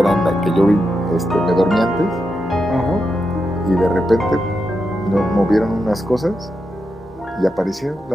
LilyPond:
<<
  \new Staff \with { instrumentName = "Grand piano" } { \time 3/4 \key des \major \tempo 4 = 69 << { r2. | r2. | r2 <f'' bes'' f''' aes'''>4 | } \\ { <des'' aes'' des'''>4. <ees'' bes'' ees'''>8 <f'' c''' f'''>4 | <aes' ees'' aes''>4. <bes' f'' bes''>8 <c'' ges'' c'''>4 | <des'' aes'' des'''>2~ <des'' aes'' des'''>8 r8 | } >> }
  \new Staff \with { instrumentName = "Grand piano" } { \time 3/4 \key des \major bes,,16 f,16 f16 bes16 c'16 aes'16 f'16 bes'16 f'16 aes'16 c'16 f16 | f,,16 c,16 f16 c'16 ees'16 aes'16 f'16 aes'16 aes,,16 aes,16 ges16 aes16 | <des, f bes f' aes'>2. | }
>>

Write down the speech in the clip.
era en la que yo este, me dormí antes. Y de repente nos movieron unas cosas y apareció el